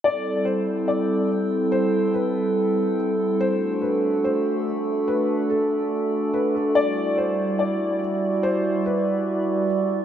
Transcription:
0, 0, Header, 1, 4, 480
1, 0, Start_track
1, 0, Tempo, 419580
1, 48, Time_signature, 4, 2, 24, 8
1, 11495, End_track
2, 0, Start_track
2, 0, Title_t, "Felt piano"
2, 0, Program_c, 0, 0
2, 49, Note_on_c, 0, 74, 91
2, 499, Note_off_c, 0, 74, 0
2, 517, Note_on_c, 0, 72, 75
2, 973, Note_off_c, 0, 72, 0
2, 1005, Note_on_c, 0, 74, 77
2, 1458, Note_off_c, 0, 74, 0
2, 1966, Note_on_c, 0, 72, 97
2, 2418, Note_off_c, 0, 72, 0
2, 2443, Note_on_c, 0, 71, 80
2, 3360, Note_off_c, 0, 71, 0
2, 3895, Note_on_c, 0, 72, 94
2, 4343, Note_off_c, 0, 72, 0
2, 4364, Note_on_c, 0, 71, 78
2, 4817, Note_off_c, 0, 71, 0
2, 4854, Note_on_c, 0, 72, 83
2, 5302, Note_off_c, 0, 72, 0
2, 5808, Note_on_c, 0, 71, 93
2, 6259, Note_off_c, 0, 71, 0
2, 6291, Note_on_c, 0, 69, 77
2, 7203, Note_off_c, 0, 69, 0
2, 7247, Note_on_c, 0, 71, 87
2, 7475, Note_off_c, 0, 71, 0
2, 7491, Note_on_c, 0, 69, 69
2, 7718, Note_off_c, 0, 69, 0
2, 7725, Note_on_c, 0, 74, 99
2, 8178, Note_off_c, 0, 74, 0
2, 8208, Note_on_c, 0, 72, 77
2, 8659, Note_off_c, 0, 72, 0
2, 8684, Note_on_c, 0, 74, 79
2, 9137, Note_off_c, 0, 74, 0
2, 9646, Note_on_c, 0, 72, 99
2, 10098, Note_off_c, 0, 72, 0
2, 10133, Note_on_c, 0, 71, 88
2, 11045, Note_off_c, 0, 71, 0
2, 11495, End_track
3, 0, Start_track
3, 0, Title_t, "Synth texture"
3, 0, Program_c, 1, 99
3, 48, Note_on_c, 1, 69, 71
3, 48, Note_on_c, 1, 79, 89
3, 49, Note_on_c, 1, 60, 78
3, 3850, Note_off_c, 1, 60, 0
3, 3850, Note_off_c, 1, 79, 0
3, 3887, Note_on_c, 1, 57, 77
3, 3887, Note_on_c, 1, 74, 85
3, 7682, Note_off_c, 1, 69, 0
3, 7689, Note_off_c, 1, 57, 0
3, 7729, Note_on_c, 1, 55, 76
3, 7730, Note_on_c, 1, 64, 71
3, 7730, Note_on_c, 1, 66, 73
3, 11495, Note_off_c, 1, 55, 0
3, 11495, Note_off_c, 1, 64, 0
3, 11495, Note_off_c, 1, 66, 0
3, 11495, Note_off_c, 1, 74, 0
3, 11495, End_track
4, 0, Start_track
4, 0, Title_t, "Glass harmonica"
4, 0, Program_c, 2, 92
4, 45, Note_on_c, 2, 64, 58
4, 45, Note_on_c, 2, 69, 75
4, 46, Note_on_c, 2, 60, 61
4, 47, Note_on_c, 2, 55, 70
4, 3848, Note_off_c, 2, 64, 0
4, 3848, Note_off_c, 2, 69, 0
4, 3849, Note_off_c, 2, 55, 0
4, 3849, Note_off_c, 2, 60, 0
4, 3889, Note_on_c, 2, 69, 72
4, 3890, Note_on_c, 2, 57, 70
4, 3890, Note_on_c, 2, 62, 65
4, 3890, Note_on_c, 2, 66, 61
4, 7690, Note_off_c, 2, 69, 0
4, 7691, Note_off_c, 2, 57, 0
4, 7691, Note_off_c, 2, 62, 0
4, 7728, Note_on_c, 2, 55, 67
4, 7728, Note_on_c, 2, 64, 62
4, 7729, Note_on_c, 2, 74, 75
4, 11495, Note_off_c, 2, 55, 0
4, 11495, Note_off_c, 2, 64, 0
4, 11495, Note_off_c, 2, 66, 0
4, 11495, Note_off_c, 2, 74, 0
4, 11495, End_track
0, 0, End_of_file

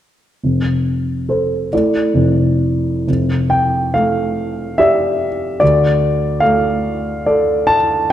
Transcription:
0, 0, Header, 1, 2, 480
1, 0, Start_track
1, 0, Key_signature, -1, "major"
1, 0, Tempo, 860832
1, 239, Time_signature, 3, 2, 24, 8
1, 1198, Tempo, 930233
1, 1678, Tempo, 872093
1, 2158, Tempo, 829876
1, 4570, End_track
2, 0, Start_track
2, 0, Title_t, "Grand piano"
2, 0, Program_c, 0, 0
2, 242, Note_on_c, 0, 29, 39
2, 328, Control_c, 0, 64, 127
2, 718, Note_on_c, 0, 69, 33
2, 723, Note_on_c, 0, 72, 35
2, 936, Note_off_c, 0, 69, 0
2, 938, Note_off_c, 0, 72, 0
2, 940, Note_off_c, 0, 29, 0
2, 964, Note_on_c, 0, 74, 32
2, 967, Note_on_c, 0, 57, 35
2, 970, Control_c, 0, 64, 0
2, 970, Note_on_c, 0, 69, 35
2, 971, Note_on_c, 0, 64, 34
2, 972, Note_off_c, 0, 74, 0
2, 976, Note_on_c, 0, 74, 34
2, 1071, Control_c, 0, 64, 127
2, 1193, Note_on_c, 0, 29, 53
2, 1661, Note_off_c, 0, 29, 0
2, 1661, Note_off_c, 0, 57, 0
2, 1662, Note_off_c, 0, 64, 0
2, 1663, Note_off_c, 0, 69, 0
2, 1664, Note_off_c, 0, 74, 0
2, 1676, Note_on_c, 0, 29, 38
2, 1686, Control_c, 0, 64, 0
2, 1788, Control_c, 0, 64, 127
2, 1909, Note_on_c, 0, 79, 53
2, 2152, Note_off_c, 0, 79, 0
2, 2152, Note_on_c, 0, 77, 57
2, 2154, Note_on_c, 0, 57, 33
2, 2638, Note_on_c, 0, 76, 63
2, 2639, Note_off_c, 0, 77, 0
2, 2644, Note_on_c, 0, 67, 32
2, 2651, Note_on_c, 0, 74, 34
2, 2929, Note_off_c, 0, 57, 0
2, 3097, Note_off_c, 0, 29, 0
2, 3099, Note_off_c, 0, 67, 0
2, 3102, Note_off_c, 0, 74, 0
2, 3111, Note_on_c, 0, 74, 60
2, 3118, Note_off_c, 0, 76, 0
2, 3119, Note_on_c, 0, 38, 40
2, 3130, Control_c, 0, 64, 0
2, 3241, Control_c, 0, 64, 127
2, 3577, Note_on_c, 0, 77, 65
2, 3584, Note_off_c, 0, 74, 0
2, 3587, Note_on_c, 0, 57, 34
2, 4074, Note_on_c, 0, 74, 41
2, 4075, Note_on_c, 0, 69, 36
2, 4308, Note_on_c, 0, 81, 72
2, 4309, Note_off_c, 0, 77, 0
2, 4364, Note_off_c, 0, 57, 0
2, 4535, Note_off_c, 0, 38, 0
2, 4540, Note_off_c, 0, 69, 0
2, 4540, Note_off_c, 0, 74, 0
2, 4556, Note_off_c, 0, 81, 0
2, 4567, Control_c, 0, 64, 0
2, 4570, End_track
0, 0, End_of_file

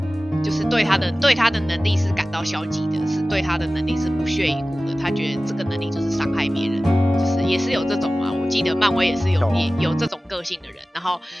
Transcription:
0, 0, Header, 1, 2, 480
1, 0, Start_track
1, 0, Tempo, 591716
1, 1704, Time_signature, 4, 2, 24, 8
1, 8173, End_track
2, 0, Start_track
2, 0, Title_t, "Steel-string acoustic guitar"
2, 0, Program_c, 0, 25
2, 0, Note_on_c, 0, 42, 50
2, 19, Note_on_c, 0, 63, 43
2, 258, Note_on_c, 0, 51, 47
2, 514, Note_on_c, 0, 58, 44
2, 736, Note_off_c, 0, 42, 0
2, 745, Note_on_c, 0, 42, 47
2, 976, Note_off_c, 0, 63, 0
2, 986, Note_on_c, 0, 63, 44
2, 1212, Note_off_c, 0, 42, 0
2, 1215, Note_on_c, 0, 40, 48
2, 1451, Note_off_c, 0, 40, 0
2, 1454, Note_on_c, 0, 42, 45
2, 1678, Note_off_c, 0, 63, 0
2, 1683, Note_off_c, 0, 58, 0
2, 1700, Note_off_c, 0, 42, 0
2, 1701, Note_on_c, 0, 44, 56
2, 1945, Note_on_c, 0, 63, 48
2, 2181, Note_off_c, 0, 51, 0
2, 2191, Note_on_c, 0, 51, 46
2, 2436, Note_on_c, 0, 59, 42
2, 2667, Note_off_c, 0, 44, 0
2, 2669, Note_on_c, 0, 39, 52
2, 2904, Note_off_c, 0, 63, 0
2, 2914, Note_on_c, 0, 63, 50
2, 3145, Note_off_c, 0, 59, 0
2, 3155, Note_on_c, 0, 59, 47
2, 3391, Note_off_c, 0, 63, 0
2, 3401, Note_on_c, 0, 63, 52
2, 3605, Note_off_c, 0, 59, 0
2, 3608, Note_off_c, 0, 63, 0
2, 3629, Note_on_c, 0, 49, 54
2, 3632, Note_off_c, 0, 39, 0
2, 3634, Note_off_c, 0, 51, 0
2, 3882, Note_on_c, 0, 64, 44
2, 4115, Note_on_c, 0, 56, 47
2, 4352, Note_on_c, 0, 61, 46
2, 4590, Note_on_c, 0, 44, 54
2, 4592, Note_off_c, 0, 49, 0
2, 4822, Note_off_c, 0, 64, 0
2, 4831, Note_on_c, 0, 64, 47
2, 5060, Note_off_c, 0, 61, 0
2, 5069, Note_on_c, 0, 61, 47
2, 5308, Note_off_c, 0, 64, 0
2, 5317, Note_on_c, 0, 64, 46
2, 5522, Note_off_c, 0, 44, 0
2, 5522, Note_off_c, 0, 61, 0
2, 5525, Note_off_c, 0, 56, 0
2, 5526, Note_off_c, 0, 64, 0
2, 5546, Note_on_c, 0, 42, 82
2, 5556, Note_on_c, 0, 54, 70
2, 5560, Note_on_c, 0, 58, 69
2, 5566, Note_on_c, 0, 61, 66
2, 5571, Note_on_c, 0, 66, 74
2, 5788, Note_off_c, 0, 58, 0
2, 5791, Note_on_c, 0, 58, 64
2, 6026, Note_off_c, 0, 54, 0
2, 6029, Note_on_c, 0, 54, 71
2, 6261, Note_off_c, 0, 61, 0
2, 6271, Note_on_c, 0, 61, 66
2, 6504, Note_off_c, 0, 66, 0
2, 6507, Note_on_c, 0, 66, 75
2, 6735, Note_off_c, 0, 61, 0
2, 6745, Note_on_c, 0, 61, 67
2, 6973, Note_off_c, 0, 54, 0
2, 6983, Note_on_c, 0, 54, 72
2, 7215, Note_off_c, 0, 58, 0
2, 7225, Note_on_c, 0, 58, 72
2, 7433, Note_off_c, 0, 42, 0
2, 7434, Note_off_c, 0, 54, 0
2, 7434, Note_off_c, 0, 61, 0
2, 7435, Note_off_c, 0, 58, 0
2, 7435, Note_off_c, 0, 66, 0
2, 7464, Note_on_c, 0, 42, 82
2, 7704, Note_on_c, 0, 58, 66
2, 7933, Note_on_c, 0, 51, 70
2, 8173, Note_off_c, 0, 42, 0
2, 8173, Note_off_c, 0, 51, 0
2, 8173, Note_off_c, 0, 58, 0
2, 8173, End_track
0, 0, End_of_file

